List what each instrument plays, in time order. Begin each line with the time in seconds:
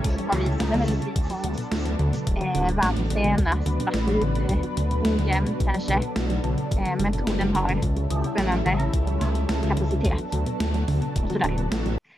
Already playing: analog synth pad G3 C#4 E4 A4
0.04 detuned saw bass C#2, synth arpeggio sound A3, kick, closed hi-hat
0.18 synth arpeggio sound G3, closed hi-hat
0.32 detuned saw bass C#2, synth arpeggio sound E3, snare, closed hi-hat
0.46 synth arpeggio sound C#3, closed hi-hat
0.60 detuned saw bass C#2, synth arpeggio sound A3, snare, closed hi-hat
0.74 detuned saw bass C#2, synth arpeggio sound G3, closed hi-hat, mid tom
0.88 detuned saw bass C#2, synth arpeggio sound E3, closed hi-hat
1.02 synth arpeggio sound C#3, closed hi-hat
1.16 detuned saw bass D2, analog synth pad F#3 B3 D4, synth arpeggio sound A3, kick, closed hi-hat
1.30 synth arpeggio sound F#3, closed hi-hat
1.44 detuned saw bass D2, synth arpeggio sound D3, closed hi-hat
1.58 synth arpeggio sound B2, closed hi-hat
1.72 detuned saw bass D2, synth arpeggio sound A3, snare, closed hi-hat
1.85 synth arpeggio sound F#3, closed hi-hat
1.99 detuned saw bass D2, synth arpeggio sound D3, closed hi-hat, mid tom
2.13 synth arpeggio sound B2, closed hi-hat
2.27 detuned saw bass D1, synth arpeggio sound A3, kick, closed hi-hat
2.41 synth arpeggio sound F#3, closed hi-hat, mid tom
2.55 detuned saw bass D1, synth arpeggio sound D3, closed hi-hat
2.69 synth arpeggio sound B2, closed hi-hat
2.82 detuned saw bass A1, synth arpeggio sound A3, snare, closed hi-hat
2.96 detuned saw bass A1, synth arpeggio sound F#3, closed hi-hat
3.10 detuned saw bass A1, synth arpeggio sound D3, closed hi-hat
3.24 synth arpeggio sound B2, closed hi-hat, mid tom
3.38 detuned saw bass D2, synth arpeggio sound A3, analog synth pad B4, kick, closed hi-hat
3.52 synth arpeggio sound F#3, closed hi-hat
3.66 detuned saw bass D2, synth arpeggio sound D3, closed hi-hat
3.80 synth arpeggio sound B2, closed hi-hat
3.94 detuned saw bass A1, synth arpeggio sound A3, snare, closed hi-hat
4.08 synth arpeggio sound F#3, closed hi-hat
4.21 detuned saw bass A1, synth arpeggio sound D3, closed hi-hat, mid tom
4.35 synth arpeggio sound B2, closed hi-hat
4.49 detuned saw bass D2, synth arpeggio sound A3, kick, closed hi-hat
4.63 synth arpeggio sound F#3, closed hi-hat
4.77 detuned saw bass D2, synth arpeggio sound D3, closed hi-hat
4.91 synth arpeggio sound B2, closed hi-hat
5.05 detuned saw bass D2, synth arpeggio sound A3, snare, closed hi-hat
5.18 detuned saw bass D2, synth arpeggio sound F#3, closed hi-hat, mid tom
5.32 detuned saw bass D2, synth arpeggio sound D3, closed hi-hat
5.46 synth arpeggio sound B2, closed hi-hat
5.60 detuned saw bass B1, synth arpeggio sound A3, analog synth pad A4, kick, closed hi-hat
5.74 synth arpeggio sound F#3, closed hi-hat
5.88 detuned saw bass B1, synth arpeggio sound D3, closed hi-hat
6.02 synth arpeggio sound B2, closed hi-hat
6.16 detuned saw bass B1, synth arpeggio sound A3, snare, closed hi-hat
6.30 synth arpeggio sound F#3, closed hi-hat
6.44 detuned saw bass B1, synth arpeggio sound D3, closed hi-hat, mid tom
6.57 synth arpeggio sound B2, closed hi-hat
6.71 detuned saw bass F#1, synth arpeggio sound A3, kick, closed hi-hat
6.85 synth arpeggio sound F#3, closed hi-hat, mid tom
6.99 detuned saw bass F#1, synth arpeggio sound D3, closed hi-hat
7.13 synth arpeggio sound B2, closed hi-hat
7.27 detuned saw bass F#1, synth arpeggio sound A3, snare, closed hi-hat
7.41 detuned saw bass F#1, synth arpeggio sound F#3, closed hi-hat
7.55 detuned saw bass F#1, synth arpeggio sound D3, closed hi-hat
7.69 synth arpeggio sound B2, closed hi-hat, mid tom
7.82 detuned saw bass C#2, analog synth pad G3 C#4 E4, synth arpeggio sound A3, kick, closed hi-hat
7.96 synth arpeggio sound G3, closed hi-hat
8.10 detuned saw bass C#2, synth arpeggio sound E3, closed hi-hat
8.24 synth arpeggio sound C#3, closed hi-hat
8.38 detuned saw bass A1, synth arpeggio sound A3, snare, closed hi-hat
8.52 synth arpeggio sound G3, closed hi-hat
8.66 detuned saw bass A1, synth arpeggio sound E3, closed hi-hat, mid tom
8.80 synth arpeggio sound C#3, closed hi-hat
8.93 detuned saw bass C#2, synth arpeggio sound A3, kick, closed hi-hat
9.07 synth arpeggio sound G3, closed hi-hat
9.21 detuned saw bass C#2, synth arpeggio sound C#3, snare, closed hi-hat
9.35 synth arpeggio sound C#4, closed hi-hat
9.49 detuned saw bass C#2, synth arpeggio sound C#3, snare, closed hi-hat
9.63 detuned saw bass C#2, synth arpeggio sound A3, closed hi-hat, mid tom
9.77 detuned saw bass C#2, synth arpeggio sound E3, closed hi-hat
9.91 synth arpeggio sound C#3, closed hi-hat
10.04 detuned saw bass D2, analog synth pad F#3 B3 D4, synth arpeggio sound A3, kick, closed hi-hat
10.18 synth arpeggio sound F#3, closed hi-hat
10.32 detuned saw bass D2, synth arpeggio sound D3, closed hi-hat
10.46 synth arpeggio sound B2, closed hi-hat
10.60 detuned saw bass D2, synth arpeggio sound A3, snare, closed hi-hat
10.74 synth arpeggio sound F#3, closed hi-hat
10.88 detuned saw bass D2, synth arpeggio sound D3, open hi-hat, mid tom
11.02 synth arpeggio sound B2, closed hi-hat
11.16 detuned saw bass D1, synth arpeggio sound A3, kick, closed hi-hat
11.30 synth arpeggio sound F#3, closed hi-hat, mid tom
11.44 detuned saw bass D1, synth arpeggio sound D3, closed hi-hat
11.58 synth arpeggio sound B2, closed hi-hat
11.71 detuned saw bass A1, synth arpeggio sound A3, snare, closed hi-hat
11.85 detuned saw bass A1, synth arpeggio sound F#3, closed hi-hat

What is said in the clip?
har visat en väldigt fin form. Eh, vann senast, varit lite ojämn kanske, eh, men tror den har spännande kapacitet och så där.